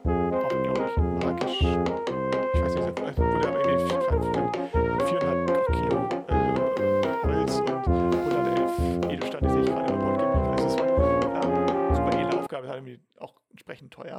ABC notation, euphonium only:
X:1
M:7/8
L:1/8
Q:1/4=134
K:Fm
V:1 name="Euphonium"
z C z C z C C | z C z C z C C | z D z D z D D | z D z D z D D |
z C z C z C C | z C z C z C C | C6- C | D6- D |]